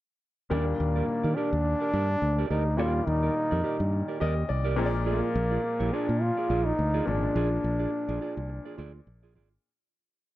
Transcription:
0.50 D#2 A#2 D#3 G3 A#3 D4 G4 A#4 D5
0.67 muted clean electric guitar stroke
0.80 D#2, muted clean electric guitar stroke
0.96 G4 A#4 D5
1.08 muted clean electric guitar stroke, muted fingered electric bass stroke
1.23 D#3 G4 A#4 D5
1.36 D4 G4 A#4 D5
1.52 D#2, muted clean electric guitar stroke
1.65 muted clean electric guitar stroke
1.80 G4 A#4 D5
1.93 G2 G4 A#4 D5
2.10 muted clean electric guitar stroke
2.22 D2, muted clean electric guitar stroke
2.38 G4 A#4 D5
2.49 D2 D#4 G4 A#4 D5
2.66 muted clean electric guitar stroke
2.77 D#2 A#2 D#3 G3 F4 G4 A#4 D5
2.95 muted clean electric guitar stroke
3.07 D#2 D#4, muted clean electric guitar stroke
3.23 G4 A#4 D5
3.36 muted clean electric guitar stroke
3.51 F2 G4 A#4 D5
3.64 G4 A#4 D5
3.79 G2, muted clean electric guitar stroke
3.92 muted clean electric guitar stroke
4.08 G4 A#4 D5
4.20 D#2 G4 A#4 D5 D#5
4.37 muted clean electric guitar stroke
4.49 C2 D5, muted clean electric guitar stroke
4.64 G4 A#4 D5
4.76 A#1 A#2 F3 G#3 C4 F4 G#4 A#4 D5
4.86 D5
4.94 muted clean electric guitar stroke
5.06 A#3 F4 G#4 D5
5.23 muted clean electric guitar stroke
5.35 A#1, muted clean electric guitar stroke
5.51 F4 G#4 D5
5.64 muted clean electric guitar stroke
5.80 A#1 F4 G#4 D5
5.93 D4 F4 G#4 D5
6.09 A#2, muted clean electric guitar stroke
6.22 F4, muted clean electric guitar stroke
6.37 F4 G#4 D5
6.50 A#1 F4 G#4 D5
6.66 D#4, muted clean electric guitar stroke
6.78 D2, muted clean electric guitar stroke
6.94 F4 G#4 D5
7.05 G#1 A#2 F3 G#3 D4, muted clean electric guitar stroke
7.23 muted clean electric guitar stroke
7.36 A#1 F4 G#4 D5
7.52 muted clean electric guitar stroke
7.63 A#1, muted clean electric guitar stroke
7.79 F4 G#4 D5
7.92 muted clean electric guitar stroke
8.09 A#1 F4 G#4 D5
8.21 F4 G#4 D5
8.37 C2, muted clean electric guitar stroke
8.49 muted clean electric guitar stroke
8.65 F4 G#4 D5
8.78 D2 F4 G#4 D5
8.95 muted clean electric guitar stroke
9.07 A#1, muted clean electric guitar stroke
9.23 F4 G#4 D5
9.35 G#1 F4 G#4 D5
9.51 muted clean electric guitar stroke

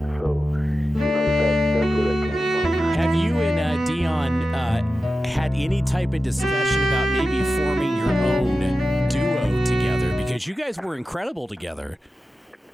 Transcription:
Already playing: D2
0.25 D2
0.95 A3 D4
1.27 D2
1.82 F#4
2.30 D2 F#4
2.63 E2 E4
2.72 F#4
2.79 E4
2.97 E2 E4
3.34 D4
3.66 B3
4.00 E2 B3
4.68 A2
5.03 B2
5.35 C2 C3
5.69 C2
6.37 B3 G4
6.71 C2
7.19 E4
7.26 F#4
7.40 G3
7.78 E4
8.05 B1 B2 D3 F#3 B3 F#4
8.10 D4
8.41 B1 C#4
8.79 D4
9.08 B3 D4
9.43 B1
9.48 F#4
10.11 B2

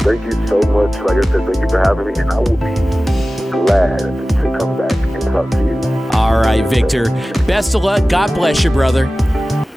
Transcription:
Already playing: A3 C4 E4
0.01 A1, kick, snare, clap, closed hi-hat
0.31 A1, closed hi-hat
0.47 closed hi-hat
0.62 A1 C4 E4 A4, kick, closed hi-hat
0.78 A1
0.93 closed hi-hat
1.08 A1 C4 E4 A4, closed hi-hat
1.23 A1, kick, snare, clap, closed hi-hat
1.39 C4 E4 A4
1.54 A1, closed hi-hat
1.69 A1, closed hi-hat
1.85 A1, kick, closed hi-hat, high tom
2.15 A1, closed hi-hat, mid tom
2.31 A1, closed hi-hat
2.46 A1, kick, closed hi-hat, mid tom
2.61 C4 E4 A4, mid tom
2.76 A1, closed hi-hat, floor tom
2.92 closed hi-hat, floor tom
3.07 C2 C3 G3 C4 E4 G4, kick, closed hi-hat, crash
3.38 C3, closed hi-hat
3.53 C4 E4 G4
3.68 kick, snare, clap, closed hi-hat
3.84 C2
3.99 C2, closed hi-hat
4.29 C2, kick, closed hi-hat
4.45 C4 E4 G4
4.60 C3, closed hi-hat
4.91 C2, kick, snare, clap, closed hi-hat
5.21 C2, closed hi-hat
5.52 C2 C4 E4 G4, kick, closed hi-hat
5.83 C3, closed hi-hat
6.13 kick, snare, clap, closed hi-hat
6.28 C2
6.44 C2 C4 E4 G4, closed hi-hat
6.59 C4 E4 G4
6.74 C2, kick, closed hi-hat
7.05 C3, closed hi-hat
7.36 C2, kick, snare, clap, closed hi-hat
7.66 C2, closed hi-hat
7.97 D2 D3 A3 D4 G4, kick, closed hi-hat
8.27 D3, closed hi-hat
8.43 A3 D4 G4
8.58 kick, snare, clap, closed hi-hat
8.73 D2
8.89 D2, closed hi-hat
9.19 D2, kick, closed hi-hat
9.35 A3 D4 G4
9.50 D3, closed hi-hat

